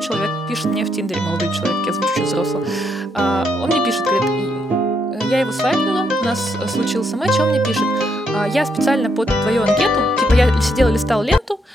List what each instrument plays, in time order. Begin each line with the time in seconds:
Already playing: bouzouki D#5
0.11 nylon-string guitar D#3, bouzouki D5
0.64 nylon-string guitar G#3 C4 D#4
1.14 nylon-string guitar G2, bouzouki B4
1.40 bouzouki D#5
1.63 nylon-string guitar G3 B3 D4, bouzouki D5
2.02 bouzouki C5
2.16 nylon-string guitar D3, bouzouki G#4
2.66 nylon-string guitar G3 B3 D4
3.17 nylon-string guitar F2, bouzouki B4
3.45 bouzouki D#5
3.67 nylon-string guitar G#3 C4 F4, bouzouki D5
4.06 bouzouki C5
4.19 nylon-string guitar C3, bouzouki G#4
4.70 nylon-string guitar G#3 C4 F4
5.20 nylon-string guitar C3, bouzouki B4
5.59 bouzouki D#5
5.72 nylon-string guitar G3 C4 D#4, bouzouki D5
6.10 bouzouki C5
6.22 nylon-string guitar G2, bouzouki B4
6.31 bouzouki B4
6.38 bouzouki B4
6.47 bouzouki B4
6.54 bouzouki B4
6.60 bouzouki B4
6.68 bouzouki B4
6.73 nylon-string guitar G3 C4 D#4, bouzouki B4
6.83 bouzouki B4
7.24 nylon-string guitar G#2, bouzouki C5
7.65 bouzouki D5
7.76 nylon-string guitar G#3 C4 D#4, bouzouki C5
8.00 bouzouki G#4
8.26 nylon-string guitar D#3, bouzouki G4
8.77 nylon-string guitar G#3 C4 D#4
9.27 upright bass G1, nylon-string guitar G3, bouzouki G3 B4
9.66 bouzouki C4 D#5
9.77 bouzouki B3 D5, nylon-string guitar D4 G4 B4
10.16 bouzouki G#3 C5
10.29 upright bass D2, nylon-string guitar D3, bouzouki G3 B4
10.79 upright bass D2, nylon-string guitar D4 G4 B4
11.31 upright bass F1, nylon-string guitar F3, bouzouki A3 C5